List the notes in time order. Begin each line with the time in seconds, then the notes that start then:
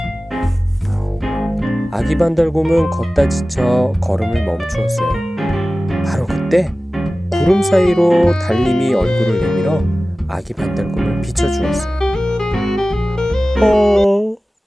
Already playing: F5
0.04 G#1
0.31 F3 C4 D#4 G#4
0.43 F1
0.81 G1
1.20 G#1 F3 C4 D#4 G#4
1.59 A#1 G#3 C4
1.63 D4
1.84 muted upright bass stroke
1.99 C2 G#3 C4 D4
2.24 muted upright bass stroke
2.38 D2
2.65 A#4
2.77 F2 C5
3.03 D#5
3.16 D#2 D#3 G3 C#4 F4
3.56 G2 D#3 G3 C#4 F4
3.94 F2
4.22 F5
4.33 D#2 D#5
4.60 D5
4.72 A#2 C#5
4.98 C5
5.10 G#2
5.14 A#4
5.37 D#3 G3 C#4 F4 G#4
5.49 G2
5.53 G4
5.88 F2 D#3 G3 C#4 F4
6.27 D#2 D#3 G3 C#4 F4
6.66 C#2
6.93 D#3 G3 C#4 F4
7.06 F2
7.33 F4
7.45 G2 G4
7.72 G#4
7.84 G#2 F#4
8.10 G#3 A#3 C4 F#4 A#4
8.23 F#2 D#4
8.50 F#4
8.62 G#2 F4
8.89 G#4
9.01 A#2 C5
9.30 A#4
9.39 G2 D#3 G3 C#4 F4
9.79 F2
10.19 D#2
10.44 muted upright bass stroke
10.57 C#2 D#3 G3 C#4 F4
10.82 muted upright bass stroke
10.97 A#1 D#3 G3 C#4 F4
11.35 C#2 F4
11.62 D#3 G3 C#4 D4 F4
11.73 C2
11.79 D#4
12.00 G4
12.13 A#1 A#4
12.39 G#4
12.51 G#1 G#3 C4 F#4 A#4
12.77 G4
12.90 A#1 G#4
13.18 A#4
13.30 C2 C5
13.55 G#3 C4 F#4 A#4
13.69 C#2
13.73 F#4
13.97 C5